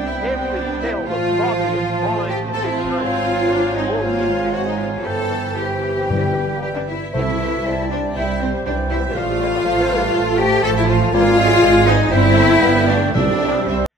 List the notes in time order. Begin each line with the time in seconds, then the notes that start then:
Already playing: C2 G3 B3 C5 G5
0.06 E4 E5
0.31 C4 C5
0.55 D4 D5
0.80 E4 E5
1.06 A1 F3 A3 F4 C5 F5 A5
1.31 G3
1.56 F3
2.05 A3
2.29 G4 G5
2.54 C4 A4 A5
2.66 E4 E5
2.78 F4 F5
3.02 G#1 F#3 F4 C5 F5 G#5
3.52 D4
3.77 C4 D#4 D#5
4.02 A#3 F4 F5
4.27 G#3
4.52 F#3 F#4 C5 F#5 G#5
4.65 D#4 D#5
4.78 F4 F5
5.05 G1 E3 A4 C5 G5 A5
5.57 E3 G4 C5 G5
6.09 G2 G3 B4 G5
6.61 G3 G4 B4 G5
6.75 D4 D5
6.87 E4 E5
7.13 C2 C3 A3 E4 C5 E5
7.40 B4 C5
7.65 C2 G3 C5 A5
7.90 D4 C5 D5
8.15 C2 G3 E4 C5 E5 G5
8.40 C4 C5
8.65 C2 E3 D4 C5 D5 G5
8.90 E4 C5 E5
9.09 G4
9.15 A1 F3 A3 F4 C5 D5 F5
9.40 G3 C5
9.65 A1 F3 A3 C5 F5
9.90 G3 B4 C5
10.14 A1 A3 A4 C5 A5
10.38 G4 C5 G5
10.63 A1 F3 A4 C5 A5
10.76 E4 E5
10.89 F4 C5 F5
11.13 G#1 G#3 A#3 F4 C5 D5 F5 G#5
11.38 F#3 G#3 C5
11.62 G#1 G#3 C5
11.86 C4 D#4 C5 D#5
12.11 G1 G3 C4 E4 C5 E5 G5
12.36 A3 C5
12.61 G1 G3 B3 B4 F5
12.87 A3 D4 B4 D5 F5
13.14 C2 C3 G3 D4 C5 D5 E5
13.42 E5
13.68 C2 C4 C5 E5